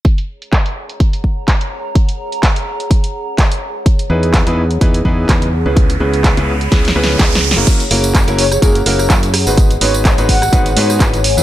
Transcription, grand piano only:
X:1
M:4/4
L:1/16
Q:"Swing 16ths" 1/4=126
K:G#m
V:1 name="Grand piano"
z16 | z16 | z2 [E,B,DEGB]3 [E,B,DEGB] z2 [E,B,DEGB] z [E,B,DEGB]2 [C,B,DEGB] z2 [C,B,CEGB]- | [C,B,CEGB] z [C,B,CEGB]3 [C,B,CEGB] z2 [C,B,CEGB] z [C,B,CEGB]2 [C,B,CEGB] z2 [A,CEFA]- |
[A,CEFA] z [A,CEFA]3 [A,CEFA] z2 [A,CEFA] z [A,CEFA]2 [A,EFA] z2 [G,,B,DFGB]- | [G,,B,DFGB] z [G,,B,DFGB]3 [G,,B,DFGB] z2 [G,,B,DFGB] z [G,,B,DFGB]2 [E,B,DFGB] z2 [E,B,DEGB] |]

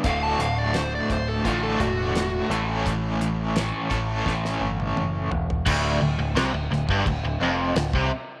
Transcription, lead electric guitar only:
X:1
M:4/4
L:1/16
Q:1/4=86
K:Amix
V:1 name="Lead electric guitar"
=f a f d =c d c A =F A ^F4 z2 | z16 | z16 |]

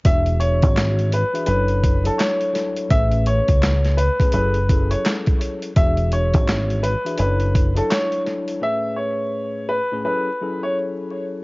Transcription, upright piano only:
X:1
M:4/4
L:1/16
Q:"Swing 16ths" 1/4=84
K:Emix
V:1 name="Upright piano"
e2 c4 B2 B3 A c2 z2 | e2 c4 B2 B3 c z4 | e2 c4 B2 B3 A c2 z2 | e2 c4 B2 B3 c z4 |]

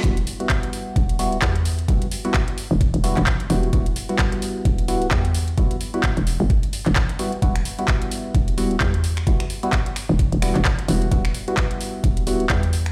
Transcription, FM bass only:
X:1
M:4/4
L:1/16
Q:"Swing 16ths" 1/4=130
K:Em
V:1 name="FM bass" clef=bass
E,,,2 z6 E,,,4 E,,4 | F,,, z6 E,,,2 E,,,2 E,,, z2 E,,,2 | E,,,2 z6 E,,,4 E,,4 | F,,, z4 E,,,2 G,,,2 z2 E,,, z4 |
E,,,2 z6 E,,,4 E,,4 | F,,, z6 E,,,2 E,,,2 E,,, z2 E,,,2 | E,,,2 z6 E,,,4 E,,4 |]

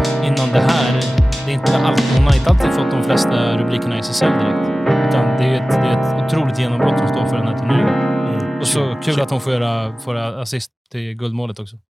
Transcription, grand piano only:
X:1
M:4/4
L:1/16
Q:"Swing 16ths" 1/4=93
K:Bbdor
V:1 name="Grand piano" clef=bass
[C,E,G,B,=D]2 z [C,E,G,B,C]6 z [C,E,G,B,_D=D]4- [C,E,G,B,_D=D] z | [F,A,B,CD]3 [F,A,B,CD]6 z [F,A,B,CD]4 [C,E,G,B,=D]2- | [C,E,G,B,=D]2 z [C,E,G,B,C]6 z [C,E,G,B,_D=D]4- [C,E,G,B,_D=D] z | [D,F,A,B,C]16 |]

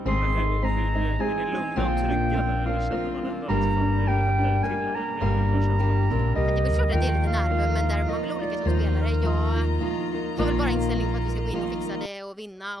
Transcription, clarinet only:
X:1
M:3/4
L:1/8
Q:"Swing" 1/4=104
K:Eb
V:1 name="Clarinet"
c'2 b2 a2 | g3 f2 z | b2 g2 a b- | b4 e2 |
g f3 e d | c B2 z3 | z6 |]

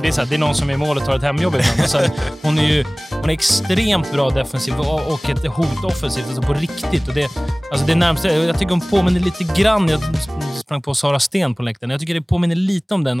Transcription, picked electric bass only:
X:1
M:4/4
L:1/16
Q:"Swing 16ths" 1/4=113
K:Gm
V:1 name="Picked electric bass" clef=bass
G,,, z2 G,,,2 z2 G,,, z2 G,,3 G,,, z2 | G,,, z2 G,,,2 z2 G,,, z2 G,,3 G,,, z2 | C,, z2 C,,2 z2 C,, z2 G,,,3 C,, z2 | C,, z2 C,,2 z2 C,, z2 G,,,3 C,, z2 |
E,, z2 E,,2 z2 E,, z2 B,,,3 E,, z2 |]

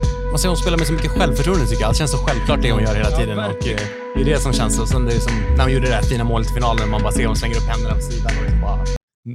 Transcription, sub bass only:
X:1
M:4/4
L:1/16
Q:"Swing 16ths" 1/4=80
K:Bdor
V:1 name="Sub bass" clef=bass
F,,,6 F,,,2 F,,,8 | F,,, z4 z F,,,6- F,,, C,, F,,,2- | F,,,6 F,,,2 F,,,4 F,,, A,,, F,,,2 |]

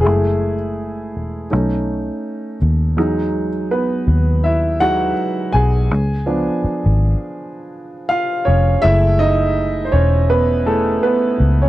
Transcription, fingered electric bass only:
X:1
M:4/4
L:1/16
Q:"Swing 16ths" 1/4=82
K:F#dor
V:1 name="Fingered electric bass" clef=bass
F,,,6 E,,,2 B,,,4 z2 D,,2 | E,,6 D,,6 z2 B,,,2 | C,,4 z G,,,2 z6 z ^E,,,2 | F,,,6 E,,,6 z2 C,,2 |]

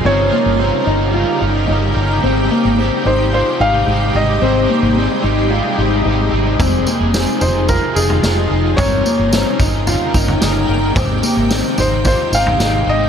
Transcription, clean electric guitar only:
X:1
M:4/4
L:1/8
Q:1/4=110
K:Ab
V:1 name="Clean electric guitar"
C B, C E F E E2 | C B, C E F E E2 | C B, C E F E E2 | C B, C E F E E2 |
C B, C E F E E2 | C B, C E F E E2 |]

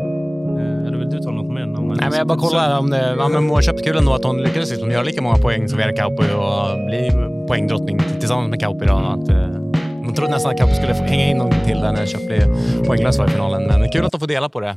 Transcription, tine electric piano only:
X:1
M:4/4
L:1/16
Q:"Swing 16ths" 1/4=68
K:Gblyd
V:1 name="Tine electric piano"
[Bd] z12 z3 | z12 [df] [ce] [Bd] B- | B z8 z d2 a4 | z12 z [df] [ce] [Bd] |]
V:2 name="Tine electric piano"
[E,G,DF]2 [E,G,DA]6 [E,B,DF]6- [E,B,DF] z | [G,B,FA]2 [G,B,FB]6 [C,D,B,A]6- [C,D,B,A] z | [E,G,DF]2 [E,G,DE]6 [E,B,DF]6- [E,B,DF] z | [F,G,B,A]2 [F,G,B,B]6 [C,D,B,A]6- [C,D,B,A] z |]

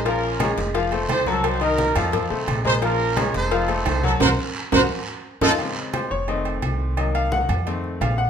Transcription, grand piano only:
X:1
M:4/4
L:1/8
Q:1/4=173
K:Fphr
V:1 name="Grand piano"
[F,Ff]2 [A,AB]2 [F,Ff] [=A,=Ac]2 [G,GB]- | [G,GB] [E,Ee]2 [F,Ff]2 [=A,=Ac]2 [_A,_AB] | [F,Ff]2 [A,AB]2 [F,Ff] [=A,=Ac]2 [G,GB] | [GBc] z2 [GBc] z3 [EF=A] |
z2 c d e z3 | e f g z3 f g |]
V:2 name="Grand piano" clef=bass
z8 | z8 | z8 | z8 |
[D,A,C]3 z [E,=A,C]4 | [E,G,B,]3 z [E,=A,C]3 z |]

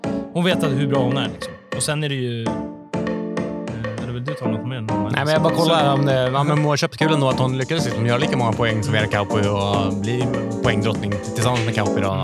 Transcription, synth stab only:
X:1
M:4/4
L:1/16
Q:"Swing 16ths" 1/4=99
K:Gm
V:1 name="Synth stab"
[G,A,^C] z2 [G,A,C]3 [G,A,C]2 z8 | [F,A,D] z2 [F,A,D]3 [F,A,D]2 z4 z [F,A,D] z2 | [G,CE] z2 [G,CE]3 [G,CE]2 z6 [G,CE] z | [G,B,D] z2 [G,B,D]3 [G,B,D]2 z4 z [G,B,D] z2 |
[G,A,^C] z2 [G,A,C]3 [G,A,C]2 z6 [G,A,C] z |]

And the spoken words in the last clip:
hon vet att hur bra hon är. Liksom. Och sen är det ju... Eh, eller vill du ta något mer namn? Nej, men jag bara kollar om det... Ja, men Mårköp, kul ändå att hon lyckades liksom göra lika många poäng som Vera Kauppi och bli poängdrottning tillsammans med Kauppi. Då, Mm.